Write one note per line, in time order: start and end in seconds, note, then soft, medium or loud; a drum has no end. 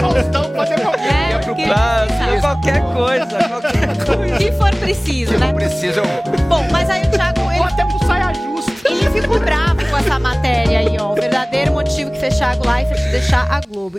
0.00 0.09 F#4 medium
0.00 0.12 B4 medium
0.00 0.10 C#5 medium
0.10 0.40 E2 medium
0.10 0.98 D#3 medium
0.10 0.98 G#3 medium
0.10 0.99 C#4 medium
0.10 0.99 F#4 medium
0.10 0.99 B4 medium
0.10 0.34 D#5 medium
0.10 kick loud
0.10 closed hi-hat medium
0.33 0.56 C#5 medium
0.33 closed hi-hat soft
0.44 closed hi-hat medium
0.54 0.77 E5 loud
0.66 closed hi-hat medium
0.77 0.99 F#5 medium
0.77 snare medium
0.77 closed hi-hat medium
0.98 1.21 G#5 loud
0.98 closed hi-hat soft
1.09 1.39 B1 medium
1.09 2.24 D#3 medium
1.09 2.25 G#3 medium
1.09 2.25 C#4 medium
1.09 2.25 F#4 medium
1.09 2.26 B4 medium
1.09 kick medium
1.09 closed hi-hat medium
1.21 1.43 E5 medium
1.31 closed hi-hat soft
1.42 1.63 F#5 loud
1.42 closed hi-hat medium
1.65 1.87 G#5 medium
1.65 muted fingered electric bass stroke soft
1.65 closed hi-hat soft
1.76 2.05 B1 medium
1.76 kick medium
1.76 closed hi-hat medium
1.87 2.09 E5 medium
1.98 closed hi-hat soft
2.08 2.43 G#1 medium
2.08 2.31 F#5 medium
2.08 snare loud
2.08 closed hi-hat medium
2.31 2.53 G5 medium
2.41 2.74 D#2 medium
2.41 closed hi-hat medium
2.53 2.75 G#5 medium
2.62 2.72 D#3 medium
2.62 2.73 G#3 medium
2.62 2.73 C#4 medium
2.62 2.73 F#4 medium
2.62 2.74 B4 medium
2.62 closed hi-hat soft
2.74 3.03 F2 loud
2.74 3.62 F3 medium
2.74 3.62 A#3 medium
2.74 3.63 D#4 medium
2.74 3.63 G#4 medium
2.74 3.63 C#5 medium
2.74 3.91 F5 medium
2.74 kick medium
2.74 closed hi-hat medium
3.08 closed hi-hat medium
3.30 closed hi-hat medium
3.41 snare medium
3.41 closed hi-hat medium
3.62 closed hi-hat soft
3.73 4.03 G#2 medium
3.73 4.06 F3 medium
3.73 4.06 A#3 medium
3.73 4.07 D#4 medium
3.73 4.07 G#4 medium
3.73 4.07 D#5 medium
3.73 kick medium
3.73 closed hi-hat medium
3.94 4.91 D5 medium
3.94 closed hi-hat soft
4.05 4.36 A#1 medium
4.05 5.04 G#3 medium
4.05 5.04 B3 medium
4.05 5.04 D4 medium
4.05 5.05 F4 medium
4.05 5.05 A#4 medium
4.05 closed hi-hat medium
4.28 closed hi-hat soft
4.40 4.73 D2 medium
4.40 kick medium
4.40 closed hi-hat medium
4.61 kick medium
4.61 closed hi-hat soft
4.72 5.06 A#1 medium
4.72 snare loud
4.72 closed hi-hat medium
4.93 closed hi-hat soft
5.06 5.34 D2 medium
5.06 closed hi-hat medium
5.26 5.36 G#3 medium
5.26 5.36 B3 medium
5.26 5.37 D4 medium
5.26 5.37 F4 medium
5.26 5.37 A#4 medium
5.26 closed hi-hat soft
5.37 5.67 D#2 loud
5.37 6.08 D#3 medium
5.37 6.09 G#3 medium
5.37 6.09 C#4 medium
5.37 6.09 F#4 medium
5.37 6.09 A#4 medium
5.37 6.07 D#5 medium
5.37 kick loud
5.37 closed hi-hat medium
5.60 closed hi-hat soft
5.71 closed hi-hat medium
5.94 closed hi-hat medium
6.04 6.73 F5 medium
6.04 snare loud
6.04 closed hi-hat medium
6.24 6.34 D#3 medium
6.24 6.35 G#3 medium
6.24 6.35 C#4 medium
6.24 6.36 F#4 medium
6.24 6.36 C5 medium
6.24 closed hi-hat soft
6.36 6.67 A#1 medium
6.36 6.70 D#3 medium
6.36 6.70 G#3 medium
6.36 6.70 C#4 medium
6.36 6.70 F#4 medium
6.36 6.71 C#5 medium
6.36 kick medium
6.36 closed hi-hat medium
6.58 closed hi-hat soft
6.69 6.89 C2 medium
6.69 7.84 E3 medium
6.69 7.85 A3 medium
6.69 7.85 D4 medium
6.69 7.85 G4 medium
6.69 6.79 A#4 medium
6.69 7.39 E5 medium
6.69 closed hi-hat medium
6.77 7.89 C5 medium
6.92 closed hi-hat soft
7.03 7.32 A#1 loud
7.03 kick medium
7.03 closed hi-hat medium
7.25 closed hi-hat soft
7.36 7.65 C2 loud
7.36 7.52 G5 loud
7.36 snare loud
7.36 closed hi-hat medium
7.69 7.98 G1 medium
7.69 8.65 G#5 medium
7.69 closed hi-hat medium
7.90 closed hi-hat soft
8.00 8.31 F1 medium
8.00 8.72 G#3 medium
8.00 8.72 B3 medium
8.00 8.72 D#4 medium
8.00 8.73 F4 medium
8.00 8.73 B4 medium
8.00 kick loud
8.00 closed hi-hat medium
8.23 closed hi-hat soft
8.34 closed hi-hat medium
8.57 closed hi-hat medium
8.68 snare loud
8.68 closed hi-hat medium
8.88 8.98 G#3 medium
8.88 8.98 B3 medium
8.88 8.99 D#4 medium
8.88 8.99 F4 medium
8.88 8.99 B4 medium
8.88 closed hi-hat soft
8.99 9.34 F1 medium
8.99 9.31 G#3 medium
8.99 9.33 B3 medium
8.99 9.34 D#4 medium
8.99 9.32 F4 medium
8.99 9.34 C#5 loud
8.99 kick medium
8.99 closed hi-hat medium
9.22 closed hi-hat soft
9.32 9.63 A#1 loud
9.32 10.48 G#3 medium
9.32 10.48 C4 medium
9.32 10.48 D4 medium
9.32 9.98 F4 medium
9.32 9.43 A4 medium
9.32 closed hi-hat medium
9.41 10.03 A#4 loud
9.56 closed hi-hat soft
9.67 10.00 G#1 medium
9.67 kick medium
9.67 closed hi-hat medium
9.89 closed hi-hat soft
9.99 10.29 A#1 medium
9.99 10.20 F4 medium
9.99 10.20 G#4 medium
9.99 10.30 F5 medium
9.99 snare loud
9.99 closed hi-hat medium
10.21 10.32 A#4 medium
10.33 10.62 D2 medium
10.33 10.53 G#4 medium
10.33 10.53 C5 medium
10.33 10.63 G#5 medium
10.33 closed hi-hat medium
10.54 10.65 A#4 medium
10.54 10.85 D5 medium
10.54 closed hi-hat soft
10.65 10.94 D#2 loud
10.65 11.36 D#3 medium
10.65 11.36 G#3 medium
10.65 11.36 C#4 medium
10.65 11.37 F#4 medium
10.65 11.37 A#4 medium
10.65 11.28 D#5 loud
10.65 kick loud
10.65 closed hi-hat medium
10.88 closed hi-hat soft
10.99 closed hi-hat medium
11.21 closed hi-hat soft
11.32 11.66 F5 loud
11.32 snare medium
11.32 closed hi-hat medium
11.52 11.62 D#3 medium
11.52 11.62 G#3 medium
11.52 11.63 C#4 medium
11.52 11.63 F#4 medium
11.52 11.63 A#4 medium
11.52 closed hi-hat soft
11.63 11.94 C#2 medium
11.63 12.79 D#3 medium
11.63 12.79 G#3 medium
11.63 12.80 C#4 medium
11.63 11.74 F4 soft
11.63 12.80 A#4 medium
11.63 13.65 D#5 medium
11.63 kick medium
11.63 closed hi-hat medium
11.72 12.83 F#4 medium
11.86 closed hi-hat soft
11.98 closed hi-hat medium
12.19 muted fingered electric bass stroke soft
12.19 closed hi-hat soft
12.31 12.60 C#2 medium
12.31 kick medium
12.31 closed hi-hat medium
12.53 closed hi-hat soft
12.63 12.92 A#1 medium
12.63 snare loud
12.63 closed hi-hat medium
12.97 13.29 C#2 loud
12.97 closed hi-hat medium
13.18 closed hi-hat soft
13.29 13.58 D#2 loud
13.29 kick loud
13.29 closed hi-hat medium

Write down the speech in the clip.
Faustão fazer qualquer? Ia pro Que precisa. qualquer coisa, qualquer coisa. Se for preciso, Se né? for preciso, eu vou. Bom, mas aí o Thiago, Eu ele, vou até pro saia justa. ele ficou bravo com essa matéria aí, ó. O verdadeiro motivo que fez Thiago Leifert deixar a Globo.